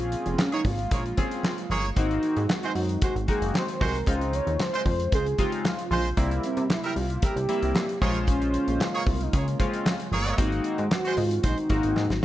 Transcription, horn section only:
0, 0, Header, 1, 2, 480
1, 0, Start_track
1, 0, Tempo, 526316
1, 1791, Time_signature, 4, 2, 24, 8
1, 11167, End_track
2, 0, Start_track
2, 0, Title_t, "Horn section"
2, 0, Program_c, 0, 61
2, 477, Note_on_c, 0, 58, 91
2, 477, Note_on_c, 0, 73, 110
2, 478, Note_on_c, 0, 68, 95
2, 549, Note_off_c, 0, 73, 0
2, 550, Note_off_c, 0, 58, 0
2, 550, Note_off_c, 0, 68, 0
2, 834, Note_on_c, 0, 68, 81
2, 835, Note_on_c, 0, 58, 83
2, 835, Note_on_c, 0, 73, 90
2, 941, Note_off_c, 0, 58, 0
2, 941, Note_off_c, 0, 68, 0
2, 942, Note_off_c, 0, 73, 0
2, 1552, Note_on_c, 0, 68, 109
2, 1553, Note_on_c, 0, 58, 106
2, 1554, Note_on_c, 0, 73, 118
2, 1705, Note_off_c, 0, 58, 0
2, 1705, Note_off_c, 0, 68, 0
2, 1706, Note_off_c, 0, 73, 0
2, 2400, Note_on_c, 0, 56, 97
2, 2400, Note_on_c, 0, 66, 98
2, 2400, Note_on_c, 0, 72, 103
2, 2471, Note_off_c, 0, 56, 0
2, 2471, Note_off_c, 0, 66, 0
2, 2471, Note_off_c, 0, 72, 0
2, 2751, Note_on_c, 0, 56, 80
2, 2752, Note_on_c, 0, 72, 91
2, 2753, Note_on_c, 0, 66, 76
2, 2859, Note_off_c, 0, 56, 0
2, 2860, Note_off_c, 0, 66, 0
2, 2860, Note_off_c, 0, 72, 0
2, 3471, Note_on_c, 0, 56, 108
2, 3473, Note_on_c, 0, 72, 115
2, 3475, Note_on_c, 0, 66, 107
2, 3624, Note_off_c, 0, 56, 0
2, 3626, Note_off_c, 0, 72, 0
2, 3627, Note_off_c, 0, 66, 0
2, 4317, Note_on_c, 0, 65, 92
2, 4317, Note_on_c, 0, 72, 115
2, 4318, Note_on_c, 0, 56, 95
2, 4389, Note_off_c, 0, 65, 0
2, 4389, Note_off_c, 0, 72, 0
2, 4390, Note_off_c, 0, 56, 0
2, 4676, Note_on_c, 0, 56, 83
2, 4676, Note_on_c, 0, 72, 89
2, 4677, Note_on_c, 0, 65, 80
2, 4782, Note_off_c, 0, 56, 0
2, 4782, Note_off_c, 0, 72, 0
2, 4783, Note_off_c, 0, 65, 0
2, 5390, Note_on_c, 0, 65, 107
2, 5391, Note_on_c, 0, 56, 112
2, 5391, Note_on_c, 0, 72, 124
2, 5544, Note_off_c, 0, 56, 0
2, 5544, Note_off_c, 0, 65, 0
2, 5544, Note_off_c, 0, 72, 0
2, 6238, Note_on_c, 0, 55, 101
2, 6239, Note_on_c, 0, 70, 105
2, 6240, Note_on_c, 0, 64, 98
2, 6310, Note_off_c, 0, 55, 0
2, 6311, Note_off_c, 0, 70, 0
2, 6312, Note_off_c, 0, 64, 0
2, 6593, Note_on_c, 0, 70, 89
2, 6595, Note_on_c, 0, 55, 83
2, 6596, Note_on_c, 0, 64, 82
2, 6701, Note_off_c, 0, 70, 0
2, 6702, Note_off_c, 0, 55, 0
2, 6702, Note_off_c, 0, 64, 0
2, 7311, Note_on_c, 0, 58, 107
2, 7311, Note_on_c, 0, 73, 122
2, 7312, Note_on_c, 0, 68, 105
2, 7464, Note_off_c, 0, 58, 0
2, 7464, Note_off_c, 0, 73, 0
2, 7465, Note_off_c, 0, 68, 0
2, 8157, Note_on_c, 0, 58, 103
2, 8158, Note_on_c, 0, 68, 99
2, 8158, Note_on_c, 0, 73, 109
2, 8229, Note_off_c, 0, 58, 0
2, 8230, Note_off_c, 0, 68, 0
2, 8230, Note_off_c, 0, 73, 0
2, 8512, Note_on_c, 0, 58, 82
2, 8513, Note_on_c, 0, 68, 76
2, 8513, Note_on_c, 0, 73, 89
2, 8620, Note_off_c, 0, 58, 0
2, 8620, Note_off_c, 0, 68, 0
2, 8620, Note_off_c, 0, 73, 0
2, 9232, Note_on_c, 0, 68, 110
2, 9233, Note_on_c, 0, 58, 110
2, 9233, Note_on_c, 0, 73, 124
2, 9436, Note_off_c, 0, 68, 0
2, 9436, Note_off_c, 0, 73, 0
2, 9437, Note_off_c, 0, 58, 0
2, 10076, Note_on_c, 0, 56, 99
2, 10076, Note_on_c, 0, 66, 93
2, 10077, Note_on_c, 0, 72, 106
2, 10148, Note_off_c, 0, 56, 0
2, 10149, Note_off_c, 0, 66, 0
2, 10150, Note_off_c, 0, 72, 0
2, 10428, Note_on_c, 0, 56, 80
2, 10428, Note_on_c, 0, 66, 74
2, 10428, Note_on_c, 0, 72, 97
2, 10537, Note_off_c, 0, 56, 0
2, 10538, Note_off_c, 0, 66, 0
2, 10538, Note_off_c, 0, 72, 0
2, 11167, End_track
0, 0, End_of_file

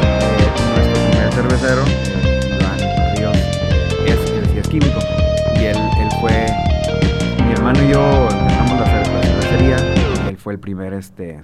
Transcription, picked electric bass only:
0, 0, Header, 1, 2, 480
1, 0, Start_track
1, 0, Tempo, 368098
1, 47, Time_signature, 4, 2, 24, 8
1, 13425, End_track
2, 0, Start_track
2, 0, Title_t, "Picked electric bass"
2, 0, Program_c, 0, 34
2, 38, Note_on_c, 0, 36, 107
2, 449, Note_off_c, 0, 36, 0
2, 514, Note_on_c, 0, 31, 104
2, 621, Note_off_c, 0, 31, 0
2, 758, Note_on_c, 0, 31, 98
2, 863, Note_off_c, 0, 31, 0
2, 991, Note_on_c, 0, 34, 96
2, 1201, Note_off_c, 0, 34, 0
2, 1239, Note_on_c, 0, 34, 104
2, 1464, Note_off_c, 0, 34, 0
2, 1724, Note_on_c, 0, 36, 72
2, 1940, Note_off_c, 0, 36, 0
2, 1953, Note_on_c, 0, 36, 87
2, 2161, Note_off_c, 0, 36, 0
2, 2197, Note_on_c, 0, 36, 86
2, 2710, Note_off_c, 0, 36, 0
2, 2798, Note_on_c, 0, 36, 78
2, 3208, Note_off_c, 0, 36, 0
2, 3276, Note_on_c, 0, 36, 74
2, 3483, Note_off_c, 0, 36, 0
2, 3519, Note_on_c, 0, 36, 88
2, 3623, Note_off_c, 0, 36, 0
2, 3632, Note_on_c, 0, 31, 66
2, 3841, Note_off_c, 0, 31, 0
2, 3877, Note_on_c, 0, 29, 88
2, 4084, Note_off_c, 0, 29, 0
2, 4126, Note_on_c, 0, 29, 85
2, 4635, Note_off_c, 0, 29, 0
2, 4712, Note_on_c, 0, 29, 84
2, 5126, Note_off_c, 0, 29, 0
2, 5198, Note_on_c, 0, 29, 87
2, 5405, Note_off_c, 0, 29, 0
2, 5427, Note_on_c, 0, 29, 94
2, 5537, Note_off_c, 0, 29, 0
2, 5556, Note_on_c, 0, 34, 75
2, 5764, Note_off_c, 0, 34, 0
2, 5800, Note_on_c, 0, 27, 81
2, 6007, Note_off_c, 0, 27, 0
2, 6036, Note_on_c, 0, 27, 86
2, 6550, Note_off_c, 0, 27, 0
2, 6645, Note_on_c, 0, 27, 74
2, 7053, Note_off_c, 0, 27, 0
2, 7115, Note_on_c, 0, 27, 86
2, 7324, Note_off_c, 0, 27, 0
2, 7353, Note_on_c, 0, 27, 89
2, 7460, Note_off_c, 0, 27, 0
2, 7478, Note_on_c, 0, 34, 82
2, 7685, Note_off_c, 0, 34, 0
2, 7716, Note_on_c, 0, 27, 80
2, 7925, Note_off_c, 0, 27, 0
2, 7958, Note_on_c, 0, 27, 93
2, 8471, Note_off_c, 0, 27, 0
2, 8558, Note_on_c, 0, 27, 75
2, 8970, Note_off_c, 0, 27, 0
2, 9021, Note_on_c, 0, 27, 77
2, 9236, Note_off_c, 0, 27, 0
2, 9265, Note_on_c, 0, 27, 92
2, 9376, Note_off_c, 0, 27, 0
2, 9393, Note_on_c, 0, 34, 72
2, 9603, Note_off_c, 0, 34, 0
2, 9637, Note_on_c, 0, 36, 78
2, 9845, Note_off_c, 0, 36, 0
2, 9876, Note_on_c, 0, 36, 89
2, 10390, Note_off_c, 0, 36, 0
2, 10463, Note_on_c, 0, 36, 71
2, 10881, Note_off_c, 0, 36, 0
2, 10951, Note_on_c, 0, 36, 91
2, 11161, Note_off_c, 0, 36, 0
2, 11202, Note_on_c, 0, 36, 94
2, 11306, Note_off_c, 0, 36, 0
2, 11320, Note_on_c, 0, 31, 74
2, 11526, Note_off_c, 0, 31, 0
2, 11550, Note_on_c, 0, 29, 91
2, 11761, Note_off_c, 0, 29, 0
2, 11796, Note_on_c, 0, 29, 94
2, 12310, Note_off_c, 0, 29, 0
2, 12399, Note_on_c, 0, 29, 82
2, 12809, Note_off_c, 0, 29, 0
2, 12872, Note_on_c, 0, 29, 80
2, 13081, Note_off_c, 0, 29, 0
2, 13102, Note_on_c, 0, 29, 93
2, 13209, Note_off_c, 0, 29, 0
2, 13217, Note_on_c, 0, 36, 71
2, 13425, Note_off_c, 0, 36, 0
2, 13425, End_track
0, 0, End_of_file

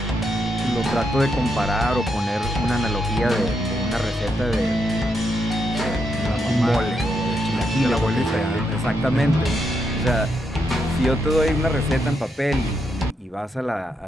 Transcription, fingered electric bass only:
0, 0, Header, 1, 2, 480
1, 0, Start_track
1, 0, Tempo, 614754
1, 1614, Time_signature, 4, 2, 24, 8
1, 10231, End_track
2, 0, Start_track
2, 0, Title_t, "Fingered electric bass"
2, 0, Program_c, 0, 33
2, 73, Note_on_c, 0, 33, 101
2, 762, Note_off_c, 0, 33, 0
2, 792, Note_on_c, 0, 37, 102
2, 1016, Note_off_c, 0, 37, 0
2, 1039, Note_on_c, 0, 38, 103
2, 1260, Note_off_c, 0, 38, 0
2, 1272, Note_on_c, 0, 31, 79
2, 1404, Note_off_c, 0, 31, 0
2, 1415, Note_on_c, 0, 31, 95
2, 1507, Note_off_c, 0, 31, 0
2, 1905, Note_on_c, 0, 31, 80
2, 1990, Note_off_c, 0, 31, 0
2, 1994, Note_on_c, 0, 31, 95
2, 2218, Note_off_c, 0, 31, 0
2, 2243, Note_on_c, 0, 31, 70
2, 2463, Note_off_c, 0, 31, 0
2, 2480, Note_on_c, 0, 33, 106
2, 2702, Note_off_c, 0, 33, 0
2, 2715, Note_on_c, 0, 35, 100
2, 3032, Note_off_c, 0, 35, 0
2, 3061, Note_on_c, 0, 31, 91
2, 3321, Note_off_c, 0, 31, 0
2, 3340, Note_on_c, 0, 33, 101
2, 3432, Note_off_c, 0, 33, 0
2, 3440, Note_on_c, 0, 31, 87
2, 3532, Note_off_c, 0, 31, 0
2, 3538, Note_on_c, 0, 33, 98
2, 3892, Note_off_c, 0, 33, 0
2, 3921, Note_on_c, 0, 33, 100
2, 4610, Note_off_c, 0, 33, 0
2, 4646, Note_on_c, 0, 38, 106
2, 4866, Note_off_c, 0, 38, 0
2, 4882, Note_on_c, 0, 38, 108
2, 5105, Note_off_c, 0, 38, 0
2, 5134, Note_on_c, 0, 33, 80
2, 5258, Note_off_c, 0, 33, 0
2, 5266, Note_on_c, 0, 33, 97
2, 5356, Note_off_c, 0, 33, 0
2, 5466, Note_on_c, 0, 33, 99
2, 5912, Note_off_c, 0, 33, 0
2, 5946, Note_on_c, 0, 33, 103
2, 6205, Note_off_c, 0, 33, 0
2, 6227, Note_on_c, 0, 33, 94
2, 6409, Note_off_c, 0, 33, 0
2, 6432, Note_on_c, 0, 40, 87
2, 6688, Note_off_c, 0, 40, 0
2, 6719, Note_on_c, 0, 33, 91
2, 6896, Note_off_c, 0, 33, 0
2, 6913, Note_on_c, 0, 33, 97
2, 7168, Note_off_c, 0, 33, 0
2, 7192, Note_on_c, 0, 33, 92
2, 7279, Note_off_c, 0, 33, 0
2, 7300, Note_on_c, 0, 40, 92
2, 7384, Note_off_c, 0, 40, 0
2, 7388, Note_on_c, 0, 23, 104
2, 7832, Note_off_c, 0, 23, 0
2, 7861, Note_on_c, 0, 24, 106
2, 7991, Note_off_c, 0, 24, 0
2, 8010, Note_on_c, 0, 23, 82
2, 8228, Note_off_c, 0, 23, 0
2, 8245, Note_on_c, 0, 28, 109
2, 8595, Note_off_c, 0, 28, 0
2, 8624, Note_on_c, 0, 23, 105
2, 8936, Note_off_c, 0, 23, 0
2, 8964, Note_on_c, 0, 26, 99
2, 9276, Note_off_c, 0, 26, 0
2, 9303, Note_on_c, 0, 23, 105
2, 9430, Note_off_c, 0, 23, 0
2, 9786, Note_on_c, 0, 29, 103
2, 9910, Note_off_c, 0, 29, 0
2, 9926, Note_on_c, 0, 23, 74
2, 10143, Note_off_c, 0, 23, 0
2, 10164, Note_on_c, 0, 23, 110
2, 10231, Note_off_c, 0, 23, 0
2, 10231, End_track
0, 0, End_of_file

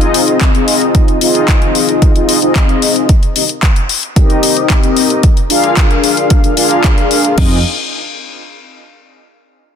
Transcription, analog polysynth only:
0, 0, Header, 1, 2, 480
1, 0, Start_track
1, 0, Key_signature, -4, "minor"
1, 0, Tempo, 535714
1, 849, Time_signature, 4, 2, 24, 8
1, 8738, End_track
2, 0, Start_track
2, 0, Title_t, "Analog polysynth"
2, 0, Program_c, 0, 90
2, 0, Note_on_c, 0, 60, 84
2, 0, Note_on_c, 0, 63, 77
2, 0, Note_on_c, 0, 65, 75
2, 0, Note_on_c, 0, 68, 78
2, 0, Note_on_c, 0, 75, 92
2, 457, Note_off_c, 0, 60, 0
2, 460, Note_off_c, 0, 63, 0
2, 462, Note_off_c, 0, 65, 0
2, 464, Note_off_c, 0, 68, 0
2, 466, Note_off_c, 0, 75, 0
2, 484, Note_on_c, 0, 60, 76
2, 489, Note_on_c, 0, 63, 69
2, 493, Note_on_c, 0, 65, 67
2, 497, Note_on_c, 0, 68, 71
2, 502, Note_on_c, 0, 75, 84
2, 1058, Note_off_c, 0, 60, 0
2, 1060, Note_off_c, 0, 63, 0
2, 1062, Note_off_c, 0, 65, 0
2, 1064, Note_off_c, 0, 68, 0
2, 1066, Note_off_c, 0, 75, 0
2, 1084, Note_on_c, 0, 60, 87
2, 1088, Note_on_c, 0, 63, 81
2, 1092, Note_on_c, 0, 65, 84
2, 1097, Note_on_c, 0, 68, 79
2, 1101, Note_on_c, 0, 75, 91
2, 1899, Note_off_c, 0, 60, 0
2, 1901, Note_off_c, 0, 63, 0
2, 1903, Note_off_c, 0, 65, 0
2, 1906, Note_off_c, 0, 68, 0
2, 1908, Note_off_c, 0, 75, 0
2, 1927, Note_on_c, 0, 60, 76
2, 1930, Note_on_c, 0, 63, 65
2, 1933, Note_on_c, 0, 65, 70
2, 1934, Note_on_c, 0, 68, 65
2, 1936, Note_on_c, 0, 75, 82
2, 2140, Note_off_c, 0, 60, 0
2, 2141, Note_off_c, 0, 63, 0
2, 2143, Note_off_c, 0, 65, 0
2, 2143, Note_off_c, 0, 68, 0
2, 2144, Note_off_c, 0, 75, 0
2, 2164, Note_on_c, 0, 60, 81
2, 2169, Note_on_c, 0, 63, 75
2, 2173, Note_on_c, 0, 65, 75
2, 2178, Note_on_c, 0, 68, 76
2, 2182, Note_on_c, 0, 75, 91
2, 2752, Note_off_c, 0, 60, 0
2, 2754, Note_off_c, 0, 63, 0
2, 2756, Note_off_c, 0, 65, 0
2, 2759, Note_off_c, 0, 68, 0
2, 2761, Note_off_c, 0, 75, 0
2, 3007, Note_on_c, 0, 60, 73
2, 3009, Note_on_c, 0, 63, 67
2, 3012, Note_on_c, 0, 67, 67
2, 3014, Note_on_c, 0, 70, 70
2, 3016, Note_on_c, 0, 75, 82
2, 3077, Note_off_c, 0, 60, 0
2, 3078, Note_off_c, 0, 63, 0
2, 3079, Note_off_c, 0, 67, 0
2, 3081, Note_off_c, 0, 70, 0
2, 3082, Note_off_c, 0, 75, 0
2, 3721, Note_on_c, 0, 60, 84
2, 3726, Note_on_c, 0, 63, 82
2, 3729, Note_on_c, 0, 67, 79
2, 3734, Note_on_c, 0, 70, 76
2, 3739, Note_on_c, 0, 75, 90
2, 4298, Note_off_c, 0, 60, 0
2, 4300, Note_off_c, 0, 63, 0
2, 4302, Note_off_c, 0, 67, 0
2, 4304, Note_off_c, 0, 70, 0
2, 4306, Note_off_c, 0, 75, 0
2, 4327, Note_on_c, 0, 60, 77
2, 4330, Note_on_c, 0, 63, 67
2, 4331, Note_on_c, 0, 67, 68
2, 4334, Note_on_c, 0, 70, 69
2, 4335, Note_on_c, 0, 75, 84
2, 4673, Note_off_c, 0, 60, 0
2, 4675, Note_off_c, 0, 63, 0
2, 4675, Note_off_c, 0, 67, 0
2, 4677, Note_off_c, 0, 70, 0
2, 4677, Note_off_c, 0, 75, 0
2, 4920, Note_on_c, 0, 62, 88
2, 4925, Note_on_c, 0, 65, 80
2, 4930, Note_on_c, 0, 68, 80
2, 4934, Note_on_c, 0, 70, 76
2, 4940, Note_on_c, 0, 77, 101
2, 5737, Note_off_c, 0, 62, 0
2, 5740, Note_off_c, 0, 65, 0
2, 5742, Note_off_c, 0, 68, 0
2, 5744, Note_off_c, 0, 70, 0
2, 5747, Note_off_c, 0, 77, 0
2, 5767, Note_on_c, 0, 62, 76
2, 5769, Note_on_c, 0, 65, 69
2, 5771, Note_on_c, 0, 68, 68
2, 5774, Note_on_c, 0, 70, 71
2, 5776, Note_on_c, 0, 77, 84
2, 5864, Note_off_c, 0, 62, 0
2, 5864, Note_off_c, 0, 65, 0
2, 5866, Note_off_c, 0, 68, 0
2, 5867, Note_off_c, 0, 70, 0
2, 5868, Note_off_c, 0, 77, 0
2, 5880, Note_on_c, 0, 62, 99
2, 5884, Note_on_c, 0, 65, 83
2, 5888, Note_on_c, 0, 68, 91
2, 5894, Note_on_c, 0, 70, 83
2, 5897, Note_on_c, 0, 77, 102
2, 6590, Note_off_c, 0, 62, 0
2, 6593, Note_off_c, 0, 65, 0
2, 6594, Note_off_c, 0, 68, 0
2, 6597, Note_off_c, 0, 70, 0
2, 6599, Note_off_c, 0, 77, 0
2, 6599, Note_on_c, 0, 60, 81
2, 6605, Note_on_c, 0, 63, 75
2, 6611, Note_on_c, 0, 65, 77
2, 6620, Note_on_c, 0, 68, 75
2, 6625, Note_on_c, 0, 75, 97
2, 6783, Note_off_c, 0, 60, 0
2, 6786, Note_off_c, 0, 63, 0
2, 6789, Note_off_c, 0, 65, 0
2, 6794, Note_off_c, 0, 68, 0
2, 6797, Note_off_c, 0, 75, 0
2, 8738, End_track
0, 0, End_of_file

